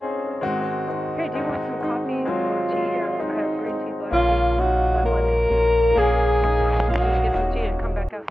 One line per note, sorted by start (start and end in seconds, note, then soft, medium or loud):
0.00 0.39 C4 medium
0.00 0.45 C#4 medium
0.00 0.44 D#4 medium
0.00 0.44 F4 medium
0.00 0.44 G#4 medium
0.00 0.44 C5 medium
0.41 1.76 G#2 medium
0.41 1.76 D#3 medium
0.41 0.85 G#3 medium
0.41 0.86 C4 medium
0.41 0.86 F#4 loud
0.87 1.31 G#3 medium
0.87 1.32 C4 medium
0.87 1.32 D#4 medium
1.33 1.77 G#3 medium
1.33 1.78 C4 medium
1.33 1.78 D#4 medium
1.79 2.23 G#3 medium
1.79 2.24 C4 soft
1.79 2.07 D#4 medium
1.79 2.24 F#4 medium
2.05 2.30 C4 medium
2.25 2.71 F#3 medium
2.25 2.70 G#3 medium
2.25 2.70 C4 medium
2.25 3.23 F4 medium
2.71 3.17 F#3 medium
2.71 3.16 G#3 medium
2.71 3.17 C4 medium
3.18 3.63 G#3 medium
3.18 3.63 C4 medium
3.18 3.63 D#4 medium
3.18 3.90 D#4 medium
3.64 4.09 G#3 soft
3.64 4.09 C4 soft
3.64 4.10 D#4 medium
4.11 5.47 A#1 medium
4.11 5.46 A#2 soft
4.11 5.47 C#3 soft
4.11 4.55 A#3 medium
4.11 4.56 C#4 medium
4.11 4.56 F4 medium
4.11 4.61 F4 medium
4.57 5.01 A#3 medium
4.57 5.02 C#4 soft
4.57 5.02 D#4 medium
4.57 5.05 F#4 medium
5.03 5.48 A#3 medium
5.03 5.48 C#4 medium
5.03 5.49 F4 medium
5.03 6.00 A#4 medium
5.50 5.94 A#1 medium
5.50 5.94 A#3 medium
5.50 5.95 C#4 soft
5.50 5.95 F4 medium
5.96 7.31 A#1 medium
5.96 6.40 A#3 medium
5.96 6.40 C#4 medium
5.96 6.41 G#4 medium
5.96 6.89 G#4 medium
6.42 6.86 A#3 medium
6.42 6.87 C#4 medium
6.42 6.87 D#4 medium
6.88 7.32 A#3 medium
6.88 7.32 C#4 soft
6.88 7.54 F#4 medium
6.88 7.33 F5 medium
7.34 7.77 D#1 medium
7.34 8.09 A#2 soft
7.34 8.09 C#4 medium
7.34 8.09 D#4 medium
7.34 8.09 F#4 medium
7.80 8.09 D#1 medium